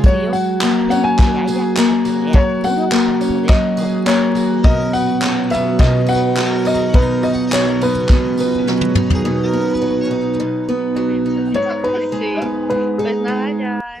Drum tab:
TB |--x---x---x---x-|--x---x---x---x-|--x---x---x---x-|--x---x---x-----|
CP |----x---x---x---|----x---x---x---|----x---x---x---|----x---x-------|
SD |----------------|----------------|----------------|------------o---|
T1 |----------------|----------------|----------------|-------------o--|
T2 |----------------|----------------|----------------|--------------o-|
FT |----------------|----------------|----------------|---------------o|
BD |o-------o-------|o-------o-------|o-------o-------|o-------o-------|

TB |----------------|----------------|
CP |----------------|----------------|
SD |----------------|----------------|
T1 |----------------|----------------|
T2 |----------------|----------------|
FT |----------------|----------------|
BD |----------------|----------------|